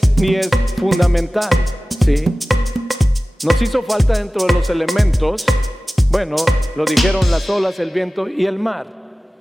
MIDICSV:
0, 0, Header, 1, 2, 480
1, 0, Start_track
1, 0, Tempo, 495868
1, 987, Time_signature, 4, 2, 24, 8
1, 8335, End_track
2, 0, Start_track
2, 0, Title_t, "Drums"
2, 29, Note_on_c, 9, 36, 117
2, 29, Note_on_c, 9, 82, 63
2, 126, Note_off_c, 9, 36, 0
2, 126, Note_off_c, 9, 82, 0
2, 168, Note_on_c, 9, 64, 80
2, 171, Note_on_c, 9, 82, 38
2, 265, Note_off_c, 9, 64, 0
2, 266, Note_on_c, 9, 63, 57
2, 268, Note_off_c, 9, 82, 0
2, 268, Note_on_c, 9, 64, 84
2, 363, Note_off_c, 9, 63, 0
2, 365, Note_off_c, 9, 64, 0
2, 411, Note_on_c, 9, 82, 79
2, 507, Note_on_c, 9, 63, 84
2, 508, Note_off_c, 9, 82, 0
2, 508, Note_on_c, 9, 37, 97
2, 509, Note_on_c, 9, 36, 116
2, 510, Note_on_c, 9, 82, 64
2, 604, Note_off_c, 9, 63, 0
2, 605, Note_off_c, 9, 37, 0
2, 606, Note_off_c, 9, 36, 0
2, 607, Note_off_c, 9, 82, 0
2, 653, Note_on_c, 9, 82, 40
2, 750, Note_off_c, 9, 82, 0
2, 751, Note_on_c, 9, 63, 86
2, 848, Note_off_c, 9, 63, 0
2, 883, Note_on_c, 9, 64, 87
2, 892, Note_on_c, 9, 37, 58
2, 894, Note_on_c, 9, 82, 76
2, 980, Note_off_c, 9, 64, 0
2, 983, Note_on_c, 9, 63, 65
2, 989, Note_off_c, 9, 37, 0
2, 989, Note_off_c, 9, 82, 0
2, 989, Note_on_c, 9, 36, 111
2, 989, Note_on_c, 9, 82, 61
2, 1080, Note_off_c, 9, 63, 0
2, 1086, Note_off_c, 9, 36, 0
2, 1086, Note_off_c, 9, 82, 0
2, 1132, Note_on_c, 9, 82, 37
2, 1229, Note_off_c, 9, 82, 0
2, 1371, Note_on_c, 9, 82, 75
2, 1467, Note_on_c, 9, 37, 99
2, 1468, Note_off_c, 9, 82, 0
2, 1468, Note_on_c, 9, 82, 60
2, 1469, Note_on_c, 9, 36, 106
2, 1472, Note_on_c, 9, 64, 83
2, 1563, Note_off_c, 9, 37, 0
2, 1565, Note_off_c, 9, 82, 0
2, 1566, Note_off_c, 9, 36, 0
2, 1569, Note_off_c, 9, 64, 0
2, 1612, Note_on_c, 9, 82, 37
2, 1709, Note_off_c, 9, 82, 0
2, 1850, Note_on_c, 9, 63, 55
2, 1850, Note_on_c, 9, 82, 75
2, 1946, Note_off_c, 9, 63, 0
2, 1947, Note_off_c, 9, 82, 0
2, 1948, Note_on_c, 9, 82, 57
2, 1950, Note_on_c, 9, 36, 114
2, 1951, Note_on_c, 9, 63, 58
2, 2045, Note_off_c, 9, 82, 0
2, 2047, Note_off_c, 9, 36, 0
2, 2047, Note_off_c, 9, 63, 0
2, 2093, Note_on_c, 9, 82, 35
2, 2189, Note_off_c, 9, 82, 0
2, 2190, Note_on_c, 9, 64, 78
2, 2192, Note_on_c, 9, 63, 66
2, 2286, Note_off_c, 9, 64, 0
2, 2289, Note_off_c, 9, 63, 0
2, 2333, Note_on_c, 9, 82, 76
2, 2427, Note_on_c, 9, 37, 97
2, 2428, Note_off_c, 9, 82, 0
2, 2428, Note_on_c, 9, 82, 61
2, 2429, Note_on_c, 9, 63, 86
2, 2430, Note_on_c, 9, 36, 112
2, 2523, Note_off_c, 9, 37, 0
2, 2525, Note_off_c, 9, 82, 0
2, 2526, Note_off_c, 9, 63, 0
2, 2527, Note_off_c, 9, 36, 0
2, 2574, Note_on_c, 9, 82, 38
2, 2668, Note_on_c, 9, 63, 83
2, 2670, Note_off_c, 9, 82, 0
2, 2765, Note_off_c, 9, 63, 0
2, 2812, Note_on_c, 9, 37, 56
2, 2814, Note_on_c, 9, 82, 73
2, 2909, Note_off_c, 9, 37, 0
2, 2910, Note_off_c, 9, 82, 0
2, 2911, Note_on_c, 9, 36, 109
2, 2911, Note_on_c, 9, 82, 60
2, 3007, Note_off_c, 9, 82, 0
2, 3008, Note_off_c, 9, 36, 0
2, 3055, Note_on_c, 9, 82, 35
2, 3152, Note_off_c, 9, 82, 0
2, 3293, Note_on_c, 9, 82, 72
2, 3388, Note_on_c, 9, 37, 98
2, 3390, Note_off_c, 9, 82, 0
2, 3390, Note_on_c, 9, 36, 103
2, 3390, Note_on_c, 9, 82, 61
2, 3485, Note_off_c, 9, 37, 0
2, 3487, Note_off_c, 9, 36, 0
2, 3487, Note_off_c, 9, 82, 0
2, 3534, Note_on_c, 9, 82, 36
2, 3630, Note_off_c, 9, 82, 0
2, 3772, Note_on_c, 9, 82, 73
2, 3869, Note_off_c, 9, 82, 0
2, 3870, Note_on_c, 9, 36, 109
2, 3870, Note_on_c, 9, 82, 57
2, 3966, Note_off_c, 9, 36, 0
2, 3966, Note_off_c, 9, 82, 0
2, 4013, Note_on_c, 9, 82, 34
2, 4110, Note_off_c, 9, 82, 0
2, 4252, Note_on_c, 9, 82, 73
2, 4347, Note_on_c, 9, 37, 97
2, 4348, Note_off_c, 9, 82, 0
2, 4349, Note_on_c, 9, 82, 59
2, 4350, Note_on_c, 9, 36, 107
2, 4444, Note_off_c, 9, 37, 0
2, 4446, Note_off_c, 9, 82, 0
2, 4447, Note_off_c, 9, 36, 0
2, 4491, Note_on_c, 9, 82, 36
2, 4588, Note_off_c, 9, 82, 0
2, 4728, Note_on_c, 9, 37, 58
2, 4730, Note_on_c, 9, 82, 73
2, 4825, Note_off_c, 9, 37, 0
2, 4827, Note_off_c, 9, 82, 0
2, 4827, Note_on_c, 9, 82, 62
2, 4830, Note_on_c, 9, 36, 112
2, 4924, Note_off_c, 9, 82, 0
2, 4927, Note_off_c, 9, 36, 0
2, 4971, Note_on_c, 9, 82, 35
2, 4972, Note_on_c, 9, 36, 56
2, 5068, Note_off_c, 9, 82, 0
2, 5069, Note_off_c, 9, 36, 0
2, 5210, Note_on_c, 9, 82, 73
2, 5304, Note_on_c, 9, 37, 103
2, 5306, Note_off_c, 9, 82, 0
2, 5306, Note_on_c, 9, 82, 61
2, 5310, Note_on_c, 9, 36, 108
2, 5401, Note_off_c, 9, 37, 0
2, 5403, Note_off_c, 9, 82, 0
2, 5407, Note_off_c, 9, 36, 0
2, 5451, Note_on_c, 9, 82, 37
2, 5547, Note_off_c, 9, 82, 0
2, 5692, Note_on_c, 9, 82, 73
2, 5788, Note_off_c, 9, 82, 0
2, 5790, Note_on_c, 9, 36, 113
2, 5790, Note_on_c, 9, 82, 58
2, 5887, Note_off_c, 9, 36, 0
2, 5887, Note_off_c, 9, 82, 0
2, 5934, Note_on_c, 9, 82, 35
2, 6031, Note_off_c, 9, 82, 0
2, 6171, Note_on_c, 9, 82, 74
2, 6266, Note_on_c, 9, 37, 101
2, 6268, Note_off_c, 9, 82, 0
2, 6268, Note_on_c, 9, 82, 61
2, 6269, Note_on_c, 9, 36, 107
2, 6363, Note_off_c, 9, 37, 0
2, 6365, Note_off_c, 9, 82, 0
2, 6366, Note_off_c, 9, 36, 0
2, 6411, Note_on_c, 9, 82, 38
2, 6507, Note_off_c, 9, 82, 0
2, 6650, Note_on_c, 9, 37, 58
2, 6652, Note_on_c, 9, 82, 74
2, 6746, Note_off_c, 9, 37, 0
2, 6746, Note_on_c, 9, 38, 81
2, 6748, Note_off_c, 9, 82, 0
2, 6749, Note_on_c, 9, 36, 109
2, 6843, Note_off_c, 9, 38, 0
2, 6846, Note_off_c, 9, 36, 0
2, 6987, Note_on_c, 9, 49, 85
2, 6989, Note_on_c, 9, 36, 105
2, 7084, Note_off_c, 9, 49, 0
2, 7085, Note_off_c, 9, 36, 0
2, 8335, End_track
0, 0, End_of_file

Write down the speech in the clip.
y es fundamental, ¿sí? Nos hizo falta dentro de los elementos, bueno, lo dijeron las olas, el viento y el mar.